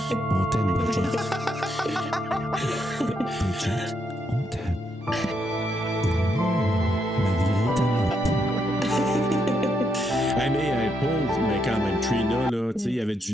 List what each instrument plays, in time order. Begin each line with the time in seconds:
Already playing: grand piano D2, bassoon A3, cor anglais F5, flute C#6
0.09 grand piano A2
0.55 grand piano F4
0.98 grand piano A2, flute D6
1.43 grand piano D4
1.87 grand piano A2
2.31 grand piano D2
2.75 grand piano A3
3.16 grand piano F4 G4 G5, violin section G5
3.60 grand piano A2 F4 D5 F5, violin section F5
4.08 grand piano D4
4.58 grand piano A2
5.06 grand piano A1 D5 A5 D6, double bass section A1, cello section A2, timpani A2, viola section E3 E4, bassoon E3, french horn section E3 E4, violin section A4 D6, cor anglais E5, flute A5
5.30 grand piano A4
5.51 grand piano E4
5.73 grand piano A3
5.95 grand piano A4
6.16 grand piano E4
6.37 viola section E3 E4, bassoon E3, french horn section E3 E4, grand piano A3 C5 A5 C6, violin section A4 C6, cor anglais E5, flute A5
6.60 grand piano A4
6.80 grand piano G4
7.02 grand piano A4
7.24 grand piano E4
7.45 grand piano C4
7.66 grand piano B1 B4 G5 B5, double bass section B1, cello section B2, bassoon G3, french horn section G3 D4, viola section G3 D4, violin section G4 B5, cor anglais D5, flute G5
7.87 grand piano G4
8.08 grand piano D4
8.28 grand piano G3
8.48 grand piano G4
8.68 grand piano D4
8.89 grand piano G3 A4 A5, violin section A5
9.10 grand piano G4
9.30 grand piano F4
9.50 grand piano G4
9.69 grand piano D4
9.90 grand piano G4
10.09 grand piano C2 G4 E5 G5, double bass section C2, cello section C3, bassoon G3, french horn section G3 E4, viola section G3 E4, violin section G4 G5, cor anglais E5, flute G5
10.30 grand piano G4
10.50 grand piano E4
10.70 grand piano G3
10.90 grand piano G4
11.11 grand piano E4
11.29 grand piano G3 A4 A5, violin section A5
11.50 grand piano G4
11.70 grand piano F4
11.89 grand piano G4
12.10 grand piano E4
12.31 grand piano G4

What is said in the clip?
On t'aime, Bridget. Bridget, on t'aime. Ouh, malgré ta mop. Hey, mais euh, pauvre, mais quand même, Trina, là, tu sais, il y avait du